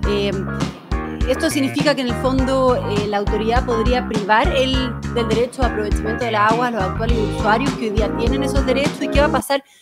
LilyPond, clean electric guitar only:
\new Staff \with { instrumentName = "Clean electric guitar" } { \time 4/4 \key aes \major \tempo 4 = 102 <fes' bes' des''>16 r8 <fes' bes' des''>16 r8 <f' g' des''>16 r8 <f' g' des''>16 r4 <f' g' ees''>16 r16 | <c' g' bes'>16 r8 <c' g' bes'>16 r8 <c' g' bes'>16 r8 <des' aes' c''>16 r4 <fes' bes' ees''>16 r16 | <fes' bes' des''>16 r8 <fes' bes' des''>16 r8 <f' g' des''>16 r8 <f' g' des''>16 r4 <f' g' ees''>16 r16 | r1 | }